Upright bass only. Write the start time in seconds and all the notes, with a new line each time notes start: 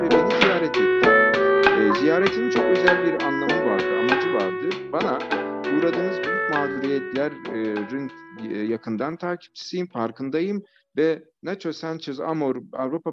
Already playing: C#2
0.32 muted upright bass stroke
0.43 C#2
1.04 D2
1.65 C#2
2.27 A1
2.87 C#2
3.49 D2
4.10 A1
4.70 C#2
5.32 B1
5.93 E2
6.55 G2
7.05 muted upright bass stroke
7.16 F#2
7.77 D#2
8.38 E2
9.00 B1
9.61 C#2